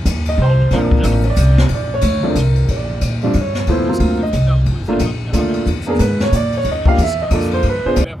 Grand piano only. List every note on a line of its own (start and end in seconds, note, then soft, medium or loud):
0.29 0.40 D#5 loud
0.42 0.71 C5 medium
0.72 1.22 F3 medium
0.72 1.22 A#3 medium
0.72 1.22 C4 medium
0.72 1.22 D4 medium
0.72 1.24 A#4 medium
1.30 1.58 D5 medium
1.74 1.92 D5 medium
1.94 2.23 C#5 medium
2.23 2.35 F3 medium
2.23 2.35 A3 medium
2.23 2.35 C4 medium
2.23 2.36 D4 medium
2.28 2.68 A#4 medium
2.71 2.72 C#5 soft
2.76 3.04 D5 medium
3.23 3.34 F3 medium
3.23 3.34 G3 medium
3.23 3.34 C4 medium
3.23 3.35 D4 medium
3.27 3.37 D5 medium
3.41 3.69 C#5 medium
3.68 3.87 F3 medium
3.68 3.87 A3 medium
3.68 3.87 B3 medium
3.68 3.87 E4 medium
3.68 4.19 C5 medium
3.88 4.18 F#3 medium
3.88 4.18 A#3 medium
3.88 4.18 C4 medium
3.88 4.18 F4 medium
4.23 4.53 D#5 medium
4.88 4.99 A3 medium
4.88 4.99 A#3 medium
4.88 5.00 D4 medium
4.88 5.00 F4 medium
5.32 5.66 A3 medium
5.32 5.66 A#3 medium
5.32 5.67 D4 medium
5.32 5.67 F4 medium
5.87 5.98 A#3 medium
5.87 5.98 B3 medium
5.87 5.99 D4 medium
5.87 5.99 G#4 medium
5.87 6.01 A#4 medium
6.01 6.20 B4 medium
6.22 6.33 C#5 medium
6.36 6.54 D5 loud
6.57 6.67 C#5 medium
6.71 6.88 D#5 medium
6.86 6.97 A#3 medium
6.86 6.98 D4 medium
6.86 6.98 F4 medium
6.86 6.98 G4 medium
6.86 6.99 F5 loud
7.02 7.20 E5 loud
7.22 7.33 D#5 medium
7.32 7.65 A#3 medium
7.32 7.65 D4 medium
7.32 7.65 F4 medium
7.32 7.65 A4 medium
7.32 7.53 D5 medium
7.54 7.65 C5 medium
7.69 7.87 B4 medium
7.85 7.96 B3 medium
7.85 7.97 D4 medium
7.85 7.97 F4 medium
7.85 7.97 G#4 medium
7.85 7.98 C5 loud
8.01 8.05 D5 medium